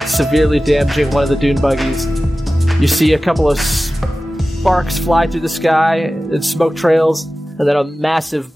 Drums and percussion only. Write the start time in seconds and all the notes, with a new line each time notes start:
0.14 kick, shaker
0.22 cabasa, shaker
0.36 shaker
0.45 kick
0.67 cabasa
0.81 kick, shaker
0.89 clap
1.03 shaker
1.12 low bongo, cabasa
1.26 shaker
1.57 kick, low bongo, cabasa
1.71 shaker
1.79 clap
1.93 shaker
2.02 cabasa, shaker
2.16 shaker
2.24 kick
2.38 cabasa
2.47 low bongo, cabasa
2.61 shaker
2.69 clap
2.83 shaker
2.91 clap, low bongo, cabasa
3.05 kick, shaker
3.36 kick, cabasa
3.50 shaker
3.58 clap
3.72 kick, shaker
3.81 cabasa, shaker
3.95 shaker
4.03 kick, snare
4.39 kick, crash